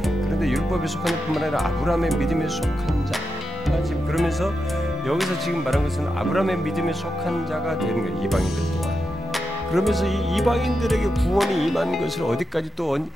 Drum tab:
CC |----------------|----------------|x---------------|
HH |x-x-x-x-x-x-x---|x-x-x-x---------|x-x-x-x-x-x-x---|
CP |----x-------x---|----x-----------|----x-------x---|
BD |o---------oo--o-|------o---------|o---------oo----|